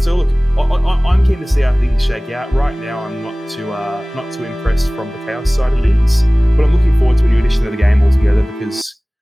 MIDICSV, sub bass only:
0, 0, Header, 1, 2, 480
1, 0, Start_track
1, 0, Key_signature, 1, "minor"
1, 0, Tempo, 789474
1, 1632, Time_signature, 4, 2, 24, 8
1, 5360, End_track
2, 0, Start_track
2, 0, Title_t, "Sub bass"
2, 0, Program_c, 0, 38
2, 0, Note_on_c, 0, 28, 89
2, 651, Note_off_c, 0, 28, 0
2, 672, Note_on_c, 0, 35, 94
2, 792, Note_off_c, 0, 35, 0
2, 912, Note_on_c, 0, 31, 84
2, 1127, Note_off_c, 0, 31, 0
2, 1152, Note_on_c, 0, 28, 82
2, 1273, Note_off_c, 0, 28, 0
2, 1527, Note_on_c, 0, 28, 90
2, 1619, Note_off_c, 0, 28, 0
2, 2829, Note_on_c, 0, 28, 83
2, 2951, Note_off_c, 0, 28, 0
2, 3311, Note_on_c, 0, 28, 85
2, 3527, Note_off_c, 0, 28, 0
2, 3549, Note_on_c, 0, 33, 89
2, 4491, Note_off_c, 0, 33, 0
2, 4511, Note_on_c, 0, 28, 96
2, 4632, Note_off_c, 0, 28, 0
2, 4750, Note_on_c, 0, 36, 85
2, 4966, Note_off_c, 0, 36, 0
2, 4991, Note_on_c, 0, 33, 82
2, 5112, Note_off_c, 0, 33, 0
2, 5360, End_track
0, 0, End_of_file